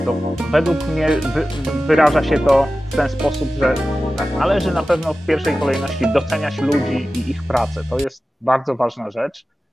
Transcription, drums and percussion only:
0.38 hi-hat pedal, ride
0.66 ride
0.80 ride
1.09 snare
1.22 hi-hat pedal, ride
1.50 snare, ride
1.65 ride
2.07 hi-hat pedal, ride
2.49 ride
2.91 hi-hat pedal, ride
3.19 snare, ride
3.34 ride
3.76 hi-hat pedal, ride
4.18 ride
4.60 hi-hat pedal, ride
4.75 snare
4.88 snare, ride
5.03 ride
5.45 hi-hat pedal, ride
5.59 snare
5.73 snare, ride
5.87 ride
6.30 hi-hat pedal, ride
6.72 ride
7.14 hi-hat pedal, ride
7.57 ride
7.99 hi-hat pedal, ride

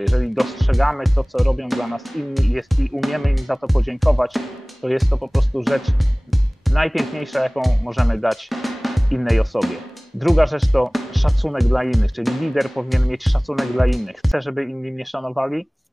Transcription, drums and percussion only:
0.07 kick, closed hi-hat
0.40 snare, closed hi-hat
0.61 kick
0.73 kick, closed hi-hat
1.06 kick, closed hi-hat
1.39 kick, closed hi-hat
1.71 snare, closed hi-hat
2.05 snare, closed hi-hat
2.37 kick, closed hi-hat
2.71 kick, closed hi-hat
3.03 snare, closed hi-hat
3.24 kick
3.37 closed hi-hat
3.69 kick, closed hi-hat
4.02 kick, closed hi-hat
4.34 snare, closed hi-hat
4.69 closed hi-hat
5.00 kick, closed hi-hat
5.35 kick, closed hi-hat
5.67 snare, closed hi-hat
5.88 kick
6.00 kick, closed hi-hat
6.33 kick, closed hi-hat
6.66 kick, closed hi-hat
6.98 snare, closed hi-hat
7.33 snare, closed hi-hat
7.64 kick, closed hi-hat
7.98 kick, closed hi-hat
8.31 closed hi-hat
8.52 snare
8.64 snare, closed hi-hat
8.85 snare
8.97 kick, closed hi-hat
9.29 kick, closed hi-hat
9.62 snare, closed hi-hat
9.97 closed hi-hat
10.28 kick, closed hi-hat
10.62 kick, closed hi-hat
10.95 snare, closed hi-hat
11.16 kick
11.28 kick, closed hi-hat
11.61 kick, closed hi-hat
11.93 kick, closed hi-hat
12.26 snare, closed hi-hat
12.60 snare, closed hi-hat
12.92 kick, closed hi-hat
13.26 kick, closed hi-hat
13.59 snare, closed hi-hat
13.80 kick
13.93 closed hi-hat
14.24 kick, closed hi-hat

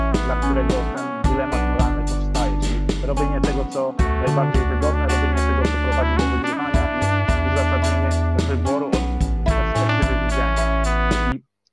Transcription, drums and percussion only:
0.14 snare, closed hi-hat
0.42 closed hi-hat
0.70 snare, closed hi-hat
0.97 closed hi-hat
1.24 kick, closed hi-hat
1.52 closed hi-hat
1.79 kick, closed hi-hat
2.07 closed hi-hat
2.34 snare, closed hi-hat
2.62 snare, closed hi-hat
2.89 snare, closed hi-hat
3.16 closed hi-hat
3.44 snare, closed hi-hat
3.72 closed hi-hat
3.99 kick, closed hi-hat
4.27 closed hi-hat
4.54 kick, closed hi-hat
4.82 closed hi-hat
5.09 closed hi-hat
5.37 closed hi-hat
5.65 snare, closed hi-hat
5.92 closed hi-hat
6.19 snare, closed hi-hat
6.47 closed hi-hat
6.74 kick, closed hi-hat
7.02 closed hi-hat
7.29 kick, closed hi-hat
7.56 closed hi-hat
7.84 closed hi-hat
8.11 closed hi-hat
8.39 snare, closed hi-hat
8.66 closed hi-hat
8.93 snare, closed hi-hat
9.21 kick, closed hi-hat
9.48 kick, closed hi-hat
9.75 snare, closed hi-hat
10.02 kick, closed hi-hat
10.29 closed hi-hat
10.56 closed hi-hat
10.84 closed hi-hat
11.11 snare, closed hi-hat

